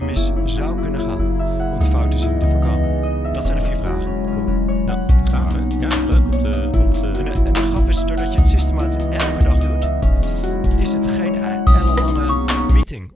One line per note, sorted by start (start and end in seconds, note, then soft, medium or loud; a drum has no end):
0.00 0.12 D#2 loud
0.00 8.34 C#3 medium
0.00 1.77 A#3 medium
0.00 0.14 B3 medium
0.00 2.44 C#4 medium
0.00 0.14 D#4 medium
0.00 0.22 D#4 medium
0.00 1.66 C#5 medium
0.00 0.22 D#5 medium
0.00 impact medium
0.16 1.15 F#1 loud
0.16 1.79 F#3 medium
0.16 1.79 E4 medium
0.16 0.36 E4 loud
0.36 0.77 E4 medium
0.57 3.00 F#4 medium
0.78 0.97 E4 medium
0.98 1.19 E4 medium
1.19 1.78 F#1 loud
1.19 1.86 E4 medium
1.39 1.86 E5 loud
1.60 3.20 F#5 medium
1.80 2.40 C#2 loud
1.80 3.43 E3 medium
1.80 3.43 B3 medium
1.80 2.01 D#4 loud
1.80 3.43 D#5 medium
2.01 2.42 D#4 medium
2.22 4.83 E4 medium
2.42 3.41 C#2 loud
2.42 2.62 D#4 medium
2.63 2.83 D#4 medium
2.83 5.49 D#4 medium
3.03 4.82 D#5 medium
3.25 4.97 E5 medium
3.45 4.43 E1 loud
3.45 5.07 F#3 medium
3.45 5.07 G#3 medium
3.45 3.65 C#4 loud
3.45 5.07 E4 medium
3.65 4.06 C#4 medium
3.86 6.29 F#4 medium
4.07 4.27 C#4 medium
4.27 4.47 C#4 medium
4.47 5.07 E1 loud
4.47 5.09 C#4 medium
4.68 6.32 C#5 medium
4.88 6.49 F#5 medium
5.09 6.08 B1 loud
5.09 8.35 A#3 medium
5.09 6.72 B3 medium
5.09 5.30 C#4 loud
5.09 6.72 D#4 medium
5.09 kick loud
5.09 closed hi-hat medium
5.30 5.70 C#4 medium
5.30 closed hi-hat medium
5.50 6.80 D#4 medium
5.50 closed hi-hat medium
5.71 5.91 C#4 medium
5.71 closed hi-hat medium
5.91 6.11 C#4 medium
5.91 clap loud
5.91 closed hi-hat medium
6.12 6.71 B1 loud
6.12 9.02 C#4 medium
6.12 kick medium
6.12 closed hi-hat medium
6.32 8.24 C#5 medium
6.32 closed hi-hat medium
6.53 6.80 D#5 medium
6.53 closed hi-hat medium
6.74 7.33 F#1 loud
6.74 8.36 F#3 medium
6.74 6.93 E4 loud
6.74 8.36 E4 medium
6.74 kick loud
6.74 closed hi-hat medium
6.94 7.35 E4 medium
6.94 closed hi-hat medium
7.14 9.58 F#4 medium
7.14 closed hi-hat medium
7.35 7.75 F#1 loud
7.35 7.55 E4 medium
7.35 kick medium
7.35 closed hi-hat medium
7.55 7.76 E4 medium
7.55 clap loud
7.55 closed hi-hat medium
7.76 8.35 F#1 loud
7.76 8.44 E4 medium
7.76 kick medium
7.76 closed hi-hat medium
7.97 8.44 E5 medium
7.97 closed hi-hat medium
8.17 9.78 F#5 medium
8.17 closed hi-hat medium
8.38 9.37 C#2 loud
8.38 11.63 C#3 medium
8.38 10.01 E3 medium
8.38 10.01 B3 medium
8.38 8.58 D#4 loud
8.38 10.01 D#5 medium
8.38 kick loud
8.38 closed hi-hat medium
8.58 8.99 D#4 medium
8.58 closed hi-hat medium
8.79 11.40 E4 medium
8.79 closed hi-hat medium
8.99 9.20 D#4 medium
8.99 closed hi-hat medium
9.20 9.40 D#4 medium
9.20 clap loud
9.20 closed hi-hat medium
9.40 10.00 C#2 loud
9.40 12.07 D#4 medium
9.40 kick medium
9.40 closed hi-hat medium
9.61 11.39 D#5 medium
9.61 closed hi-hat medium
9.82 11.54 E5 medium
9.82 closed hi-hat medium
10.02 10.62 E1 loud
10.02 11.65 F#3 medium
10.02 11.65 G#3 medium
10.02 10.23 C#4 loud
10.02 11.65 E4 medium
10.02 kick loud
10.02 closed hi-hat medium
10.23 10.64 C#4 medium
10.23 closed hi-hat medium
10.43 12.83 F#4 medium
10.43 closed hi-hat medium
10.64 10.84 E1 loud
10.64 10.85 C#4 medium
10.64 kick medium
10.64 closed hi-hat medium
10.64 open hi-hat soft
10.71 closed hi-hat medium
10.78 closed hi-hat medium
10.85 11.04 C#4 medium
11.05 11.66 C#4 medium
11.26 12.83 C#5 medium
11.46 12.83 F#5 medium
11.67 12.65 B1 loud
11.67 12.83 C#3 medium
11.67 12.83 A#3 medium
11.67 12.83 B3 medium
11.67 11.88 C#4 loud
11.67 12.83 D#4 medium
11.67 12.25 D#6 loud
11.67 kick loud
11.67 closed hi-hat medium
11.67 crash loud
11.87 12.28 C#4 medium
11.87 closed hi-hat medium
11.97 cross-stick loud
12.07 12.83 D#4 medium
12.07 closed hi-hat medium
12.28 12.48 C#4 medium
12.28 12.83 C#6 medium
12.28 closed hi-hat medium
12.49 12.69 C#4 loud
12.49 clap loud
12.49 closed hi-hat medium
12.69 12.83 B1 loud
12.69 12.83 C#4 medium
12.69 kick medium
12.69 closed hi-hat medium